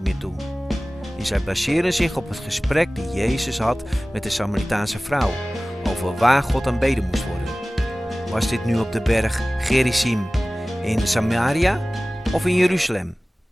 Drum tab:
CC |----------------|----------------|x---------------|----------------|
SD |o-o-o-ooo-o-o-o-|o-o-o-o-o-o-o-o-|o-o-o-o-o-o-o-oo|o-ooo-o-o-o-o-o-|
BD |o---o---o---o---|o---o---o---o---|o---o---o---o---|o---o---o---o---|

CC |----------------|
SD |o-o-o-ooo-o-o-o-|
BD |o---o---o---o---|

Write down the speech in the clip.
meer toe. En zij baseren zich op het gesprek die Jezus had met de Samaritaanse vrouw over waar God aanbeden moest worden. Was dit nu op de berg Gerizim in Samaria of in Jeruzalem?